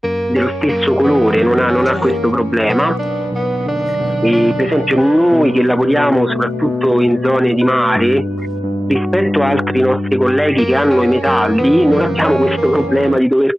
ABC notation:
X:1
M:4/4
L:1/8
Q:"Swing 16ths" 1/4=91
K:F#phr
V:1 name="Tenor saxophone"
^A, C A, B, A, C A, z | B, D B, D2 D z2 | z8 | z8 |
^A, C A, B, A, C A, z |]
V:2 name="Tine electric piano" clef=bass
F,,2 F,, E, F,,3 C | B,,,2 B,,, D, B,,,3 B | B,,2 B,, A, B,,3 B | G,,2 G,, F G,,3 G |
F,,2 F,, E, F,,3 C |]